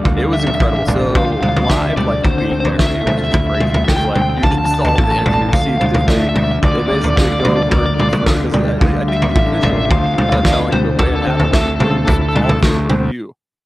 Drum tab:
SD |------------o---|----o-------o---|------------o---|----o-------o---|
T2 |------o---oo--o-|------o---oo--o-|------o---oo--o-|------o---oo--o-|
FT |o--o--o-o--o----|o--o--o-o--o----|o--o--o-o--o----|o--o--o-o--o----|
BD |o---o---o---o---|o---o---o---o---|o---o---o---o---|o---o---o---o---|

SD |------------o---|----o-------o---|
T2 |------o---oo--o-|------o---oo--o-|
FT |o--o--o-o--o----|o--o--o-o--o----|
BD |o---o---o---o---|o---o---o---o---|